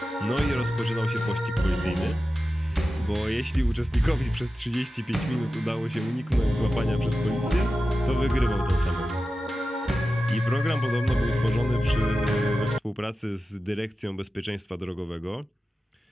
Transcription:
0.02 0.37 C#4 medium
0.02 0.39 A#4 medium
0.37 1.54 A#2 medium
0.37 1.94 A#4 medium
0.37 snare medium
0.37 ride medium
0.78 ride medium
1.17 snare soft
1.17 ride medium
1.57 2.72 D#2 medium
1.57 2.10 F3 medium
1.57 2.11 F#3 soft
1.57 2.11 C#4 medium
1.57 kick loud
1.57 ride medium
1.96 ride medium
2.36 ride medium
2.76 3.91 D#2 medium
2.76 snare loud
2.76 ride medium
3.15 ride medium
3.55 kick medium
3.55 ride medium
3.94 4.31 A#1 medium
3.94 kick medium
3.94 ride medium
4.34 ride medium
4.74 ride medium
5.13 6.29 D#3 medium
5.13 snare loud
5.13 ride medium
5.53 ride medium
5.93 snare soft
5.93 ride medium
6.32 7.47 A#1 loud
6.32 7.47 C#3 medium
6.32 7.48 G#3 medium
6.32 7.48 C4 medium
6.32 kick loud
6.32 ride medium
6.72 ride medium
7.12 ride medium
7.47 7.87 G#3 medium
7.47 7.51 E4 medium
7.51 8.66 A#1 medium
7.51 7.89 F4 medium
7.51 snare loud
7.51 ride medium
7.90 8.27 G#3 medium
7.90 8.28 F4 medium
7.90 ride medium
8.29 8.67 F4 medium
8.29 8.68 G#4 medium
8.29 kick medium
8.29 ride medium
8.69 9.07 F2 medium
8.69 9.06 F4 medium
8.69 9.08 G#4 medium
8.69 kick medium
8.69 ride medium
9.09 9.47 C#4 medium
9.09 9.47 A#4 medium
9.09 ride medium
9.48 9.86 C#4 medium
9.48 9.87 A#4 medium
9.48 ride medium
9.88 11.03 A#2 medium
9.88 11.43 C#5 loud
9.88 snare medium
9.88 ride medium
10.28 ride medium
10.68 ride medium
11.08 12.23 A#1 loud
11.08 12.78 C#3 medium
11.08 12.78 G#3 soft
11.08 12.78 C5 medium
11.08 kick loud
11.08 ride medium
11.47 ride medium
11.87 12.26 D#5 medium
11.87 kick medium
11.87 ride medium
12.27 12.78 A#1 medium
12.27 12.65 C#5 medium
12.27 snare loud
12.27 ride medium
12.67 12.78 A#4 medium
12.67 ride medium

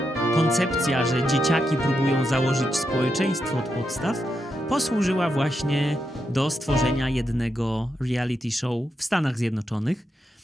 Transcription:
0.00 0.12 D#3 loud
0.00 0.11 C4 loud
0.00 0.15 C4 loud
0.00 0.12 D#5 loud
0.00 0.14 D#6 loud
0.14 0.61 A#2 loud
0.14 1.24 F3 loud
0.14 2.29 A#3 loud
0.14 0.28 D4 loud
0.14 0.66 F4 loud
0.14 0.65 D5 loud
0.14 0.66 D6 loud
0.14 concert bass drum medium
0.14 snare medium
0.14 crash soft
0.42 0.52 F3 medium
0.42 0.52 A#3 medium
0.42 1.21 F4 loud
0.42 snare medium
0.56 snare medium
0.69 1.15 F2 loud
0.69 0.83 A#4 loud
0.69 0.82 F5 loud
0.69 0.86 F6 loud
0.69 concert bass drum loud
0.69 snare medium
0.83 0.90 G4 loud
0.83 0.89 D#5 loud
0.83 0.97 D#6 loud
0.96 1.07 F3 medium
0.96 1.07 A#3 medium
0.96 1.10 F4 loud
0.96 1.09 D5 loud
0.96 1.10 D6 loud
1.10 1.24 G#4 loud
1.10 1.23 F5 loud
1.10 1.16 F6 loud
1.10 snare medium
1.23 1.66 D#2 loud
1.23 2.33 G3 medium
1.23 1.78 G4 loud
1.23 1.54 G4 loud
1.23 1.78 D#5 loud
1.23 1.75 D#6 loud
1.23 concert bass drum medium
1.23 snare medium
1.51 1.61 G3 medium
1.51 1.61 A#3 medium
1.51 1.78 D#4 loud
1.78 2.24 A#1 loud
1.78 2.33 D#4 loud
1.78 1.91 F4 loud
1.78 2.29 A#4 loud
1.78 2.35 A#5 loud
1.78 concert bass drum loud
1.78 snare loud
2.06 2.16 G3 medium
2.06 2.16 A#3 medium
2.06 2.19 G4 loud
2.06 snare medium
2.32 2.79 G#1 loud
2.32 2.84 F3 medium
2.32 2.84 C4 medium
2.32 2.46 F4 loud
2.32 2.84 F4 loud
2.32 2.45 C5 loud
2.32 2.46 C6 loud
2.32 concert bass drum medium
2.32 snare medium
2.32 crash soft
2.46 2.52 G#4 loud
2.46 2.59 F5 loud
2.46 2.53 F6 loud
2.59 2.69 F3 medium
2.59 2.69 G#3 medium
2.59 2.69 C4 medium
2.59 2.66 G4 loud
2.59 2.66 D#5 loud
2.59 2.73 D#6 loud
2.59 snare medium
2.74 2.80 F4 loud
2.74 2.87 D5 loud
2.74 2.89 D6 loud
2.74 snare medium
2.87 3.33 G#1 loud
2.87 3.38 F3 medium
2.87 3.38 C4 medium
2.87 3.00 D#4 medium
2.87 3.38 F4 loud
2.87 3.39 C5 loud
2.87 3.40 C6 loud
2.87 concert bass drum medium
2.87 snare medium
3.14 3.24 F3 medium
3.14 3.25 G#3 medium
3.14 3.24 C4 medium
3.14 3.28 D4 loud
3.28 snare medium
3.41 3.87 A#1 medium
3.41 3.97 G3 medium
3.41 3.48 D#4 loud
3.41 3.97 D#4 medium
3.41 3.75 D#4 medium
3.41 3.55 A#4 loud
3.41 3.54 A#5 loud
3.41 concert bass drum medium
3.41 snare medium
3.55 3.61 C4 medium
3.55 3.61 G#4 medium
3.55 3.68 G#5 medium
3.69 3.79 G3 medium
3.69 3.75 A#3 medium
3.69 3.79 D#4 medium
3.69 3.82 G4 loud
3.69 3.75 G5 medium
3.82 3.89 D#4 medium
3.82 3.95 C5 loud
3.82 3.88 C6 medium
3.96 4.42 A#1 medium
3.96 4.47 G#3 medium
3.96 4.09 D4 medium
3.96 4.47 D4 medium
3.96 4.48 F4 medium
3.96 4.10 A#4 medium
3.96 4.08 A#5 medium
3.96 concert bass drum medium
3.96 snare medium
4.09 4.23 C4 medium
4.09 4.23 G#4 loud
4.09 4.15 G#5 medium
4.22 4.33 G#3 medium
4.22 4.33 A#3 medium
4.22 4.38 A#3 medium
4.22 4.33 D4 medium
4.22 4.36 G4 medium
4.22 4.36 G5 medium
4.22 snare medium
4.37 4.51 G#3 medium
4.37 4.50 F4 medium
4.37 4.43 F5 medium
4.50 4.96 D#2 medium
4.50 6.37 G3 medium
4.50 6.42 G3 medium
4.50 6.42 D#4 loud
4.50 6.42 D#4 medium
4.50 4.97 G4 medium
4.50 6.37 D#5 loud
4.50 concert bass drum medium
4.50 snare medium
4.50 crash soft
4.77 4.87 G3 medium
4.77 4.88 A#3 medium
4.77 4.87 D#4 medium
4.77 snare medium
4.91 snare medium
5.04 5.51 A#1 medium
5.04 5.56 D#4 medium
5.04 concert bass drum medium
5.04 snare medium
5.32 5.42 G3 medium
5.32 5.42 A#3 medium
5.32 5.43 D#4 medium
5.46 snare medium
5.59 6.05 D#2 medium
5.59 6.11 G4 medium
5.59 concert bass drum medium
5.59 snare medium
5.87 5.97 G3 medium
5.87 5.97 A#3 medium
5.87 5.97 D#4 medium
6.14 6.60 A#1 medium
6.14 6.27 G4 medium
6.14 concert bass drum medium
6.14 snare medium
6.41 6.51 G3 medium
6.41 6.51 A#3 medium
6.41 6.51 D#4 medium
6.41 6.67 D#4 medium
6.68 6.92 D#2 loud
6.68 6.91 G3 loud
6.68 6.92 G3 loud
6.68 6.91 A#3 loud
6.68 6.91 D#4 loud
6.68 6.92 D#4 loud
6.68 6.92 D#5 loud
6.68 6.99 D#6 medium
6.68 concert bass drum loud
6.68 snare loud
6.68 crash medium

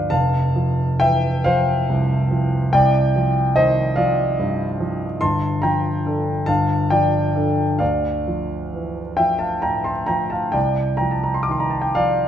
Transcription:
0.00 0.12 D2 soft
0.00 0.12 D#3 soft
0.00 0.12 F3 soft
0.00 0.12 B4 medium
0.00 0.12 D5 medium
0.00 0.11 F5 medium
0.10 2.69 F1 soft
0.10 0.96 F5 medium
0.10 0.99 A5 medium
0.56 1.27 F3 soft
1.00 1.45 E3 soft
1.00 1.41 E5 medium
1.00 1.44 G5 medium
1.44 2.14 F3 soft
1.44 2.69 C5 medium
1.44 2.72 F5 medium
1.89 2.56 C2 soft
2.31 2.73 F3 soft
2.73 5.19 C2 soft
2.73 3.52 D5 medium
2.73 3.55 G5 medium
3.16 3.81 F3 soft
3.56 3.97 D#3 soft
3.56 3.94 C5 medium
3.56 3.96 D#5 medium
3.96 4.64 F3 soft
3.96 4.35 D5 medium
3.96 4.38 F5 medium
4.40 5.06 G2 soft
4.80 5.22 F3 soft
5.21 6.45 G1 soft
5.21 5.61 A5 medium
5.21 5.63 C6 medium
5.62 6.31 F3 soft
5.62 6.44 G5 medium
5.62 6.47 A#5 medium
6.06 6.44 D4 soft
6.06 6.44 A4 soft
6.46 7.76 G1 soft
6.46 6.88 F5 medium
6.46 6.90 A5 medium
6.90 7.62 F3 soft
6.90 7.77 D5 medium
6.90 7.80 G5 medium
7.35 7.77 D4 soft
7.35 7.77 A4 soft
7.79 10.51 D2 soft
7.79 9.14 D5 soft
7.79 9.17 F5 medium
8.28 9.00 F3 soft
8.73 9.18 E3 soft
9.17 9.90 F3 soft
9.17 9.39 E5 soft
9.17 9.40 G5 medium
9.39 9.61 F5 soft
9.39 9.62 A5 medium
9.62 10.37 A2 soft
9.62 9.84 G5 soft
9.62 9.85 A#5 medium
9.84 10.07 A5 soft
9.84 10.08 C6 medium
10.06 10.55 F3 soft
10.06 10.30 G5 medium
10.06 10.31 A#5 medium
10.30 10.53 F5 soft
10.30 10.54 A5 medium
10.52 12.28 C2 soft
10.52 10.93 D5 soft
10.52 10.96 G5 medium
10.97 11.76 F3 soft
10.97 11.13 G5 soft
10.97 11.13 A#5 medium
11.11 11.25 A5 soft
11.24 11.35 A#5 medium
11.34 11.44 C6 soft
11.43 11.52 D6 medium
11.48 11.95 D#3 soft
11.48 11.61 C6 medium
11.60 11.71 A#5 medium
11.70 11.82 A5 soft
11.82 11.94 G5 soft
11.95 12.28 F3 soft
11.95 12.28 D5 medium
11.95 12.28 F5 medium

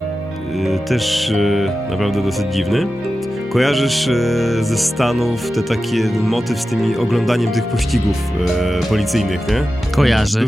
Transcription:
0.00 1.64 F2 soft
0.00 1.66 F2 medium
0.00 3.66 C3 medium
0.00 0.65 D#3 soft
0.00 1.64 G#3 soft
0.00 3.67 D#4 soft
0.00 5.71 G4 medium
0.00 0.61 D#5 medium
0.31 0.98 D#4 soft
0.65 2.00 D#3 soft
0.65 1.00 C#5 medium
0.98 2.34 D#4 soft
0.98 1.31 C5 medium
1.32 1.73 G#3 medium
1.32 1.49 F5 medium
1.67 3.69 C2 medium
1.67 3.70 C3 medium
1.67 5.72 A#3 soft
1.67 2.37 D#5 medium
2.00 2.68 G3 soft
2.34 3.02 D#4 medium
2.34 2.70 C5 medium
2.68 3.77 G3 soft
2.68 3.05 F4 medium
3.02 3.77 D#4 soft
3.02 3.74 G4 medium
3.37 5.41 A#3 soft
3.71 5.73 D#2 medium
3.71 5.73 D#3 soft
3.71 5.75 D#3 medium
3.71 7.76 A#4 medium
3.71 4.07 D#5 medium
4.04 4.71 G3 soft
4.04 4.76 C5 medium
4.38 5.06 D#4 medium
4.72 5.81 G3 soft
4.72 5.44 A#4 medium
5.07 5.82 D#4 soft
5.41 5.82 A#3 soft
5.41 5.77 G4 medium
5.75 7.79 A#2 medium
5.75 7.78 A#2 medium
5.75 7.78 F3 medium
5.75 7.78 C#4 soft
5.75 7.08 F4 medium
5.75 7.78 F5 medium
6.10 6.77 F3 soft
6.43 7.11 C#4 soft
6.78 8.13 F3 soft
6.78 7.13 G4 medium
7.11 9.49 C#4 soft
7.11 7.47 G#4 medium
7.45 7.86 A#3 soft
7.45 8.51 F5 medium
7.79 9.45 C#2 medium
7.79 10.28 D#3 medium
7.79 10.28 G#3 medium
7.79 10.28 C#4 medium
7.79 10.28 D#4 medium
7.79 10.28 F5 medium
7.79 kick medium
7.79 crash medium
8.14 8.80 F3 soft
8.14 closed hi-hat soft
8.47 9.14 G#3 medium
8.47 8.64 D#5 medium
8.47 closed hi-hat medium
8.81 10.16 F3 medium
8.81 9.87 C#5 medium
8.81 snare loud
8.81 closed hi-hat medium
9.15 10.28 G#3 soft
9.15 closed hi-hat soft
9.49 9.81 C2 medium
9.49 10.28 D#4 medium
9.49 kick medium
9.49 closed hi-hat medium
9.83 10.28 C#2 medium
9.83 10.28 C#3 medium
9.83 10.28 A#4 medium
9.83 kick loud
9.83 closed hi-hat medium
10.17 10.28 F3 soft
10.17 closed hi-hat soft

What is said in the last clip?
y, też y, naprawdę dosyć dziwny. Kojarzysz y, ze Stanów te takie motyw z tymi oglądaniem tych pościgów policyjnych, nie? Kojarzę.